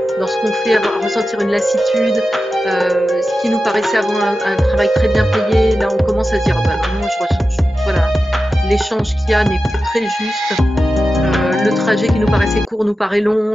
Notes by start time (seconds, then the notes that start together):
Already playing: F4 G4 C5, downlifter
0.09 A#4, closed hi-hat
0.27 G#4 G#5, closed hi-hat
0.46 closed hi-hat
0.65 G4, closed hi-hat
0.74 cross-stick
0.84 F4, clap, closed hi-hat
1.02 G#4 F5, closed hi-hat
1.12 closed hi-hat
1.21 A#4, closed hi-hat
1.40 C#5, closed hi-hat
1.59 C5, closed hi-hat
1.77 A#4 D#5, open hi-hat
1.96 closed hi-hat
2.15 G#4, closed hi-hat
2.34 G4, clap, closed hi-hat
2.52 A#4 G5, closed hi-hat
2.71 C5, closed hi-hat
2.80 cross-stick, closed hi-hat
2.90 closed hi-hat
3.09 C#5, closed hi-hat
3.27 G#4 G#5, open hi-hat
3.46 closed hi-hat
3.65 G4, closed hi-hat
3.70 closed hi-hat
3.74 cross-stick, closed hi-hat
3.79 closed hi-hat
3.84 F4 A#5, clap, closed hi-hat
3.93 closed hi-hat
4.02 G#4 G#5, closed hi-hat
4.09 closed hi-hat
4.15 closed hi-hat
4.21 A#4, closed hi-hat
4.40 C#5, closed hi-hat
4.59 C2 C5, kick, closed hi-hat
4.77 A#4 D#5, open hi-hat
4.96 C2, kick, closed hi-hat
5.15 G2 G#4, kick, closed hi-hat
5.34 G4, clap, closed hi-hat
5.52 C2 A#4 G5, kick, closed hi-hat
5.71 A#1 C5, closed hi-hat
5.81 cross-stick, closed hi-hat
5.90 closed hi-hat
5.99 A#1, kick
6.09 closed hi-hat
6.27 G#5, closed hi-hat
6.46 A#2, kick, closed hi-hat
6.65 A#1, kick, closed hi-hat
6.74 cross-stick
6.84 clap, closed hi-hat
7.02 F5, closed hi-hat
7.12 closed hi-hat
7.21 closed hi-hat
7.31 A#1, kick
7.40 kick, closed hi-hat
7.59 C2, kick, closed hi-hat
7.77 D#5, open hi-hat
7.96 C2, kick, closed hi-hat
8.15 C2, kick, closed hi-hat
8.34 clap, closed hi-hat
8.52 C2 G5, kick, closed hi-hat
8.71 closed hi-hat
8.80 cross-stick, closed hi-hat
8.90 closed hi-hat
8.99 C#2, kick
9.09 closed hi-hat
9.27 G#5, open hi-hat
9.46 C#2, kick, closed hi-hat
9.65 C#2, kick, closed hi-hat
9.70 closed hi-hat
9.74 cross-stick, closed hi-hat
9.79 closed hi-hat
9.83 A#5, reverse cymbal
10.02 G#5
10.58 C2 C3 G3 D#4 C5 C6, kick, closed hi-hat
10.77 C2 D#3 D#5 A#5, kick, closed hi-hat
10.96 G3, closed hi-hat
11.15 C2 G2 D#3 C4 G#5, closed hi-hat
11.33 C5 G5, clap, closed hi-hat
11.52 C3 G5 A#5, closed hi-hat
11.59 closed hi-hat
11.65 closed hi-hat
11.71 D#3 C6, closed hi-hat
11.76 closed hi-hat
11.80 closed hi-hat
11.85 closed hi-hat
12.08 A#1 A#2 G#3 C#4 A#4 A#5, kick, closed hi-hat
12.27 A#2 C#3 G#5, kick
12.37 A#1, kick
12.46 F3, closed hi-hat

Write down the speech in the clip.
dans ce qu'on fait, à ressentir une lassitude. Euh, ce qui nous paraissait avant un, travail très bien payé, là on commence à se dire ah ben non, je, voilà, l'échange qu'il y a n'est plus très juste. le trajet qui nous paraissait court nous paraît long.